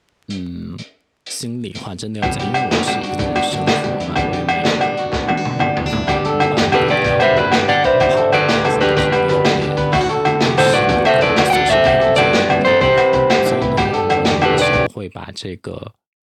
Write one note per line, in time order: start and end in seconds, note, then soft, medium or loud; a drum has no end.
0.30 closed hi-hat soft
0.78 closed hi-hat soft
1.26 closed hi-hat soft
1.75 closed hi-hat soft
2.22 2.86 G2 medium
2.22 3.19 B3 soft
2.22 kick medium
2.22 closed hi-hat medium
2.22 muted conga medium
2.22 low conga soft
2.22 low agogo medium
2.31 high conga medium
2.39 2.71 G4 soft
2.39 closed hi-hat soft
2.39 low conga medium
2.48 low conga soft
2.54 3.51 D3 medium
2.54 2.87 D4 soft
2.54 closed hi-hat soft
2.54 low conga soft
2.54 low agogo medium
2.64 low conga medium
2.71 3.03 G4 soft
2.71 snare medium
2.71 closed hi-hat medium
2.71 muted conga medium
2.71 high conga medium
2.87 3.53 D4 medium
2.87 muted steel-string acoustic guitar stroke medium
2.87 closed hi-hat soft
2.87 low conga medium
2.87 low agogo medium
3.03 3.34 F#4 soft
3.03 closed hi-hat soft
3.11 high conga medium
3.11 low conga medium
3.18 3.84 G2 medium
3.18 4.17 B3 soft
3.18 kick medium
3.18 closed hi-hat medium
3.18 muted conga medium
3.27 low conga soft
3.35 3.68 F#4 soft
3.35 closed hi-hat soft
3.35 low conga medium
3.35 low agogo medium
3.51 4.47 D3 soft
3.51 3.85 D4 medium
3.51 closed hi-hat soft
3.51 high conga medium
3.58 low conga medium
3.67 4.00 G4 medium
3.67 snare medium
3.67 closed hi-hat medium
3.67 muted conga medium
3.67 low conga soft
3.67 low agogo medium
3.82 4.16 G2 medium
3.82 4.49 D4 medium
3.82 closed hi-hat soft
3.82 low conga medium
3.91 high conga medium
4.00 4.16 E4 medium
4.00 closed hi-hat soft
4.08 low conga medium
4.16 4.80 G2 medium
4.16 5.13 B3 medium
4.16 kick medium
4.16 closed hi-hat medium
4.16 muted conga medium
4.16 low conga soft
4.16 low agogo medium
4.25 high conga medium
4.33 4.65 G4 soft
4.33 closed hi-hat soft
4.33 low conga medium
4.41 low conga soft
4.48 5.44 D3 medium
4.48 4.81 D4 medium
4.48 closed hi-hat soft
4.48 low conga soft
4.48 low agogo medium
4.56 low conga medium
4.64 4.97 G4 medium
4.64 snare medium
4.64 closed hi-hat medium
4.64 muted conga medium
4.64 high conga medium
4.80 5.12 G2 medium
4.80 5.45 D4 medium
4.80 closed hi-hat soft
4.80 low conga medium
4.80 low agogo medium
4.97 5.29 F#4 soft
4.97 closed hi-hat soft
5.04 high conga medium
5.04 low conga medium
5.12 5.76 G2 medium
5.12 5.76 B3 medium
5.12 kick medium
5.12 snare soft
5.12 muted conga medium
5.20 low conga soft
5.27 5.37 E4 soft
5.27 high tom soft
5.27 low conga medium
5.27 low agogo medium
5.37 5.61 F#4 soft
5.45 6.09 D3 soft
5.45 5.77 D4 medium
5.45 mid tom medium
5.51 low conga medium
5.59 5.93 G4 medium
5.59 mid tom soft
5.59 muted conga medium
5.59 low conga soft
5.59 low agogo medium
5.75 6.07 G2 medium
5.75 5.86 B3 medium
5.75 floor tom medium
5.75 low conga medium
5.84 6.09 D4 soft
5.84 high conga medium
5.93 6.09 E4 soft
5.93 floor tom medium
5.99 low conga medium
6.07 6.22 G1 medium
6.07 6.72 G2 medium
6.07 6.40 D3 medium
6.07 6.89 B3 medium
6.07 6.24 G4 medium
6.07 kick medium
6.07 closed hi-hat medium
6.07 muted conga medium
6.07 low agogo medium
6.12 6.25 D4 medium
6.12 6.58 G4 medium
6.12 low conga medium
6.25 6.73 D4 medium
6.25 6.56 A4 medium
6.25 closed hi-hat soft
6.32 6.52 G2 medium
6.32 low conga soft
6.40 7.37 D3 medium
6.40 closed hi-hat soft
6.40 muted conga medium
6.40 high conga medium
6.40 low agogo medium
6.56 6.69 E2 medium
6.56 6.73 G4 medium
6.56 7.05 G4 medium
6.56 snare medium
6.56 closed hi-hat medium
6.64 low conga medium
6.72 7.04 G2 medium
6.72 7.20 D4 soft
6.72 6.88 G4 medium
6.72 6.89 A4 medium
6.72 6.89 B4 medium
6.72 closed hi-hat soft
6.72 muted conga medium
6.72 high conga medium
6.72 low agogo medium
6.79 6.99 E1 medium
6.79 low conga soft
6.88 7.84 B3 medium
6.88 7.20 G4 medium
6.88 7.19 B4 medium
6.88 7.20 D5 medium
6.88 closed hi-hat soft
7.04 7.18 B1 medium
7.04 7.68 G2 medium
7.04 7.52 G4 medium
7.04 kick medium
7.04 closed hi-hat medium
7.04 muted conga medium
7.04 low conga soft
7.12 high conga medium
7.12 low conga soft
7.20 7.70 D4 medium
7.20 7.36 B4 medium
7.20 7.37 C5 medium
7.20 7.38 E5 medium
7.20 closed hi-hat soft
7.20 low agogo medium
7.28 7.42 E1 medium
7.28 low conga soft
7.36 7.67 B4 medium
7.36 7.53 B4 medium
7.36 7.68 D5 medium
7.36 closed hi-hat soft
7.36 muted conga medium
7.45 7.64 G1 medium
7.45 low conga soft
7.52 7.99 G4 medium
7.52 7.84 G4 medium
7.52 snare medium
7.52 closed hi-hat medium
7.52 high conga medium
7.52 low conga soft
7.52 low agogo medium
7.60 low conga medium
7.68 7.82 G1 medium
7.68 7.99 G2 medium
7.68 8.17 D4 medium
7.68 7.84 D5 medium
7.68 7.85 F#5 medium
7.68 closed hi-hat medium
7.68 muted conga medium
7.68 low conga soft
7.84 7.99 B3 medium
7.84 8.00 B4 medium
7.84 8.30 C5 medium
7.84 8.33 E5 medium
7.84 kick medium
7.84 closed hi-hat medium
7.92 8.00 B1 medium
7.92 high conga medium
8.00 8.20 G1 medium
8.00 8.63 G2 medium
8.00 8.16 G4 medium
8.00 kick medium
8.00 closed hi-hat medium
8.00 muted conga medium
8.00 low agogo medium
8.08 low conga medium
8.17 8.65 D4 medium
8.17 8.48 A4 medium
8.17 closed hi-hat soft
8.25 8.44 G1 medium
8.25 low conga soft
8.32 9.27 D3 medium
8.32 8.78 B4 medium
8.32 8.83 D5 medium
8.32 closed hi-hat medium
8.32 muted conga medium
8.32 high conga medium
8.32 low agogo medium
8.48 8.62 D2 medium
8.48 8.64 G4 medium
8.48 8.96 G4 medium
8.48 snare medium
8.48 closed hi-hat medium
8.57 low conga medium
8.64 8.96 G2 medium
8.64 9.12 D4 medium
8.64 8.81 A4 medium
8.64 closed hi-hat soft
8.64 muted conga medium
8.64 high conga medium
8.64 low agogo medium
8.73 8.92 D2 medium
8.73 low conga soft
8.80 9.76 B3 soft
8.80 8.96 G4 medium
8.80 9.12 G4 medium
8.80 8.96 B4 medium
8.80 snare soft
8.80 closed hi-hat soft
8.96 9.10 G1 medium
8.96 9.59 G2 medium
8.96 9.74 G4 medium
8.96 9.44 G4 medium
8.96 9.73 B4 medium
8.96 kick medium
8.96 closed hi-hat medium
8.96 muted conga medium
8.96 low conga soft
9.05 high conga medium
9.05 low conga medium
9.12 9.28 B4 medium
9.12 muted steel-string acoustic guitar stroke medium
9.12 closed hi-hat soft
9.12 low conga soft
9.12 low agogo medium
9.21 low conga soft
9.29 9.42 G1 medium
9.29 9.91 D3 medium
9.29 9.45 B4 medium
9.29 closed hi-hat soft
9.29 muted conga medium
9.38 low conga soft
9.45 9.91 G4 medium
9.45 snare medium
9.45 closed hi-hat medium
9.45 high conga medium
9.45 low conga soft
9.45 low agogo medium
9.53 9.67 D2 medium
9.53 low conga medium
9.60 9.91 G2 medium
9.60 9.91 D4 soft
9.60 closed hi-hat soft
9.60 muted conga medium
9.60 low conga soft
9.77 9.90 G1 medium
9.77 9.91 B3 medium
9.77 9.93 B4 medium
9.77 kick medium
9.77 closed hi-hat soft
9.86 high conga medium
9.92 10.06 D2 medium
9.92 10.89 D3 medium
9.92 10.01 E4 medium
9.92 10.09 F#4 medium
9.92 kick medium
9.92 closed hi-hat medium
9.92 muted conga medium
9.92 low agogo medium
10.01 10.08 F#4 medium
10.01 low conga medium
10.09 10.41 F#4 medium
10.09 10.40 A4 medium
10.09 closed hi-hat soft
10.17 10.37 D3 medium
10.17 low conga soft
10.25 11.22 A3 medium
10.25 closed hi-hat medium
10.25 muted conga medium
10.25 high conga medium
10.25 low agogo medium
10.40 10.54 C3 medium
10.40 10.57 F#4 medium
10.40 10.57 G4 medium
10.40 snare medium
10.40 closed hi-hat medium
10.50 low conga medium
10.57 10.90 A2 medium
10.57 10.90 F#4 medium
10.57 10.73 A4 medium
10.57 10.74 C5 medium
10.57 closed hi-hat soft
10.57 muted conga medium
10.57 high conga medium
10.57 low agogo medium
10.66 10.85 C2 medium
10.66 low conga soft
10.73 11.84 D4 soft
10.73 11.04 F#4 medium
10.73 11.04 B4 medium
10.73 11.06 D5 medium
10.73 closed hi-hat soft
10.89 11.03 F#2 medium
10.89 11.38 D3 medium
10.89 11.06 F#4 medium
10.89 kick medium
10.89 closed hi-hat medium
10.89 muted conga loud
10.89 low conga soft
10.98 high conga medium
10.98 low conga medium
11.05 11.21 A4 medium
11.05 11.22 C5 medium
11.05 11.22 E5 medium
11.05 closed hi-hat medium
11.05 low agogo medium
11.13 11.26 C2 medium
11.13 low conga soft
11.21 11.37 A4 medium
11.21 11.49 B4 medium
11.21 11.48 D5 medium
11.21 closed hi-hat medium
11.21 muted conga loud
11.28 11.48 D2 medium
11.28 low conga soft
11.37 11.54 F#3 medium
11.37 11.69 F#4 medium
11.37 snare medium
11.37 closed hi-hat medium
11.37 high conga medium
11.37 low conga soft
11.37 low agogo medium
11.46 low conga medium
11.50 11.66 D2 medium
11.50 11.68 F#5 loud
11.50 11.53 G5 medium
11.50 closed hi-hat soft
11.50 muted conga medium
11.50 low conga soft
11.54 11.70 E3 medium
11.54 11.69 D5 medium
11.69 11.86 D3 medium
11.69 11.85 A4 medium
11.69 12.16 C5 medium
11.69 12.15 E5 medium
11.69 kick medium
11.69 closed hi-hat soft
11.77 11.84 F#2 medium
11.77 high conga medium
11.85 12.05 C2 medium
11.85 12.18 C3 medium
11.85 12.33 E4 medium
11.85 12.01 G4 medium
11.85 kick medium
11.85 closed hi-hat medium
11.85 muted conga loud
11.85 low agogo medium
11.93 low conga medium
12.01 12.49 C4 soft
12.01 12.32 A4 medium
12.01 closed hi-hat soft
12.10 12.29 C2 medium
12.16 13.12 E3 medium
12.16 12.63 B4 medium
12.16 12.62 D5 medium
12.16 closed hi-hat medium
12.16 muted conga medium
12.16 high conga medium
12.16 low agogo medium
12.33 12.47 G2 medium
12.33 12.81 E4 medium
12.33 12.49 G4 medium
12.33 snare medium
12.33 closed hi-hat medium
12.41 low conga medium
12.49 12.82 G2 medium
12.49 12.97 C4 soft
12.49 closed hi-hat soft
12.49 muted conga medium
12.49 high conga medium
12.49 low conga soft
12.49 low agogo medium
12.58 12.77 G2 medium
12.65 12.81 A4 medium
12.65 12.80 C5 medium
12.65 muted clean electric guitar stroke medium
12.65 muted steel-string acoustic guitar stroke soft
12.65 closed hi-hat soft
12.73 low conga soft
12.81 12.95 C2 medium
12.81 13.14 C3 medium
12.81 13.29 E4 medium
12.81 13.59 G4 medium
12.81 13.58 C5 medium
12.81 kick medium
12.81 closed hi-hat medium
12.81 muted conga medium
12.89 high conga medium
12.89 low conga medium
12.97 13.45 C4 medium
12.97 13.12 B4 medium
12.97 closed hi-hat soft
12.97 low agogo medium
13.13 13.26 C2 medium
13.13 13.76 E3 medium
13.13 13.29 B4 medium
13.13 kick medium
13.13 closed hi-hat medium
13.13 muted conga medium
13.29 13.78 E4 medium
13.29 13.60 G4 medium
13.29 snare medium
13.29 closed hi-hat medium
13.29 high conga medium
13.29 low agogo medium
13.38 13.51 G2 medium
13.38 low conga medium
13.46 13.76 G2 medium
13.46 13.76 C4 medium
13.46 closed hi-hat soft
13.46 muted conga medium
13.46 low conga soft
13.61 13.75 C2 medium
13.61 13.77 B4 medium
13.61 muted steel-string acoustic guitar stroke medium
13.61 kick medium
13.61 closed hi-hat medium
13.69 high conga medium
13.77 13.91 G1 loud
13.77 14.43 G2 medium
13.77 14.60 B3 medium
13.77 13.95 D4 soft
13.77 13.93 G4 medium
13.77 14.27 G4 medium
13.77 muted steel-string acoustic guitar stroke medium
13.77 kick medium
13.77 closed hi-hat medium
13.77 muted conga medium
13.77 low agogo medium
13.85 low conga medium
13.93 14.44 D4 medium
13.93 14.24 A4 medium
13.93 closed hi-hat soft
14.02 14.22 G2 medium
14.02 low conga soft
14.10 14.87 D3 medium
14.10 closed hi-hat medium
14.10 muted conga medium
14.10 high conga medium
14.10 low agogo medium
14.25 14.39 E2 loud
14.25 14.41 G4 medium
14.25 14.76 G4 medium
14.25 snare medium
14.25 closed hi-hat medium
14.33 low conga medium
14.41 14.75 G2 medium
14.41 14.58 G4 medium
14.41 14.57 A4 medium
14.41 14.58 B4 medium
14.41 closed hi-hat soft
14.41 muted conga medium
14.41 high conga medium
14.41 low agogo medium
14.50 14.70 E1 medium
14.50 low conga soft
14.58 14.87 B3 soft
14.58 14.87 G4 medium
14.58 14.87 B4 medium
14.58 14.87 D5 medium
14.58 closed hi-hat soft
14.73 14.87 B1 medium
14.73 14.87 G2 medium
14.73 14.87 G4 medium
14.73 kick medium
14.73 closed hi-hat medium
14.73 muted conga medium
14.73 low conga soft
14.82 high conga medium
14.82 low conga medium